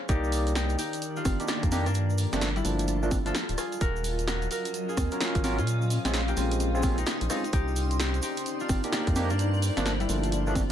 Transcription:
Already playing: C#4
0.09 C2 D#3 A#3 D#4 G4 A#4 D5, kick, closed hi-hat, shaker
0.24 D5, shaker
0.32 open hi-hat, shaker
0.47 closed hi-hat, shaker
0.55 D#4 G4, snare, shaker
0.69 closed hi-hat, shaker
0.79 D#4 G4, open hi-hat, shaker
0.93 closed hi-hat, shaker
1.02 closed hi-hat, shaker
1.16 D4 F4, shaker
1.25 G1, kick, cross-stick, open hi-hat, high conga, shaker
1.40 A#3 D4 D#4 G4, closed hi-hat, shaker
1.48 A#3 D4, snare, shaker
1.63 F2, kick, closed hi-hat, shaker
1.72 A#3 D4 D#4 G4, open hi-hat, high conga, shaker
1.86 G2 A#3 D4, cross-stick, closed hi-hat, shaker
1.94 F4 A4, closed hi-hat, shaker
2.10 shaker
2.18 open hi-hat, shaker
2.33 G1 F3 A3 A#3 D4, snare, closed hi-hat, high conga, shaker
2.41 snare, shaker
2.56 G3 E4, closed hi-hat, shaker
2.65 G1 F3 A3 A#3 D4, open hi-hat, shaker
2.79 closed hi-hat, shaker
2.88 closed hi-hat, shaker
3.03 F3 A3 A#3 D4, shaker
3.11 kick, open hi-hat, high conga, shaker
3.26 F3 A3 A#3 D4 F4 A4, closed hi-hat, shaker
3.35 snare, shaker
3.49 D1, closed hi-hat, shaker
3.58 F#3 C#4 F4 G#4 D#5 F5, cross-stick, open hi-hat, shaker
3.72 closed hi-hat, shaker
3.81 D#1 F#4 A#4, kick, closed hi-hat, shaker
3.96 shaker
4.02 F#3, open hi-hat, shaker
4.19 closed hi-hat, shaker
4.27 F#4 A#4, snare, shaker
4.42 closed hi-hat, shaker
4.51 F#4 A#4 F5, open hi-hat, shaker
4.65 closed hi-hat, shaker
4.74 closed hi-hat, shaker
4.89 F4 G#4, shaker
4.97 D#2, kick, cross-stick, open hi-hat, high conga, shaker
5.11 C#4 F4 F#4 A#4, closed hi-hat, shaker
5.20 C#4 F4, snare, shaker
5.35 G#1, kick, closed hi-hat, shaker
5.44 C#4 F4 F#4 A#4, open hi-hat, high conga, shaker
5.58 A#2 C#4 F4, cross-stick, closed hi-hat, shaker
5.67 F4 G#4 C5, closed hi-hat, shaker
5.82 shaker
5.90 open hi-hat, shaker
5.99 C6
6.05 A#1 G#3 C4 C#4 F4, snare, closed hi-hat, high conga, shaker
6.14 snare, shaker
6.28 A#3 G4, closed hi-hat, shaker
6.37 A#1 G#3 C4 C#4 F4, open hi-hat, shaker
6.51 closed hi-hat, shaker
6.60 closed hi-hat, shaker
6.75 G#3 C4 C#4 F4, shaker
6.83 G#3 C4 C#4 F4, kick, open hi-hat, high conga, shaker
6.98 C4 D#4, closed hi-hat, shaker
7.06 snare, shaker
7.21 A#1, closed hi-hat, shaker
7.30 G#3 C4 C#4 D#4 F4, cross-stick, open hi-hat, shaker
7.44 closed hi-hat, shaker
7.53 C2 C4 D#4 G4 C5 D5, kick, closed hi-hat, shaker
7.68 shaker
7.76 open hi-hat, shaker
7.81 D5
7.91 closed hi-hat, shaker
7.99 D#4 G4, snare, shaker
8.14 closed hi-hat, shaker
8.22 D#4 G4, open hi-hat, shaker
8.37 closed hi-hat, shaker
8.46 closed hi-hat, shaker
8.60 D4 F4, shaker
8.69 G1, kick, cross-stick, open hi-hat, high conga, shaker
8.83 A#3 D4 D#4 G4, closed hi-hat, shaker
8.92 A#3 D4, snare, shaker
9.07 F2, kick, closed hi-hat, shaker
9.16 A#3 D4 D#4 G4, open hi-hat, high conga, shaker
9.30 G2 A#3 D4, cross-stick, closed hi-hat, shaker
9.39 F4 A4 F5, closed hi-hat, shaker
9.54 shaker
9.62 open hi-hat, shaker
9.77 G1 F3 A3 A#3 D4, snare, closed hi-hat, high conga, shaker
9.86 snare, shaker
10.00 G3 E4, closed hi-hat, shaker
10.09 G1 F3 A3 A#3 D4, open hi-hat, shaker
10.24 closed hi-hat, shaker
10.32 closed hi-hat, shaker
10.47 F3 A3 A#3 D4, shaker
10.55 kick, open hi-hat, high conga, shaker

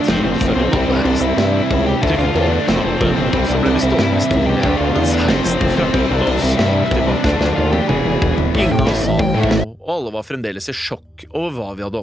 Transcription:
0.06 F1 F2 C3 F3 A3 C4 F4 C5, snare, crash
0.24 F1 C4 C5
0.41 F1, kick, crash
0.55 B1 F3 A3 C4 F4 C5
0.72 C2 C3 E3 G3 C4 E4, kick, crash
0.88 C2 D4 D5
1.05 C2, crash
1.19 C2 C3 E3 G3 C4 E4 E5
1.24 E4
1.37 G2 E4 E5, snare, crash
1.53 E4 E5
1.71 C#2, kick, crash
1.86 G4 G5
2.01 D2 D3 A3 D4 E4 F4 E5, kick, crash
2.17 D2 F4 F5
2.35 E2, crash
2.49 D3 A3 D4 F4 D5
2.66 F1 F2 C3 F3 A3 C4 F4 C5, snare, crash
2.71 F3
2.84 F1 C4 C5
3.01 F1, kick, crash
3.16 D1 F3 A3 C4 F4 C5
3.32 C2 C3 E3 G3 C4 E4, kick, crash
3.48 C2 D4 D5
3.66 C2, crash
3.80 C2 C3 E3 G3 C4 E4 E5
3.98 G2 E4 E5, snare, crash
4.13 E4 E5
4.31 C#2, kick, crash
4.46 G4 G5
4.61 D2 D3 A3 D4 F4 G4 G5, kick, crash
4.78 D2 F4 F5
4.95 E2, crash
5.10 D3 A3 D4 F4 D5
5.26 F1 F2 C3 F3 A3 C4 F4 C5, snare, crash
5.31 F3
5.44 F1 C4 C5
5.61 F1, kick, crash
5.77 D1 F3 A3 C4 F4 C5
5.92 C2 C3 E3 G3 C4 E4, kick, crash
6.10 C2 D4 D5
6.27 C2, crash
6.41 C2 C3 E3 G3 C4 E4 E5
6.58 G2 E4 E5, snare, crash
6.74 E4 E5
6.91 C2, kick, crash
7.07 D4 D5
7.22 D2 D3 A3 D4 F4, kick, snare
7.41 D2, snare
7.55 D#2 F4 F5
7.72 D3 A3 D4 F4 G4 G5, high tom
7.87 E1 E2 B2 E3 G#3 B3 E4 G#4 G#5, mid tom
7.93 E3
8.05 E1
8.21 E1, kick, floor tom
8.37 D1 E3 G#3 B3 E4, floor tom
8.53 A1 A2 E3 A3, kick, open hi-hat
8.59 E5
8.69 A2 E3 G5
8.79 kick
8.85 A1 A2 E3 A3 E5, snare, open hi-hat
9.01 A1 A2 E3 E5
9.17 A1 A2 E3 G5, kick, open hi-hat
9.33 A2 E3 A3
9.41 E5, kick
9.50 A1 A2 E3, snare, open hi-hat
9.57 E5

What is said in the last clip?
tid før vi nådde heisen. Jeg trykket på opp-knappen, så ble vi stående i stillhet mens heisen fraktet oss opp til bakkenivå. Ingen av oss sa noe, og alle var fremdeles i sjokk over hva vi hadde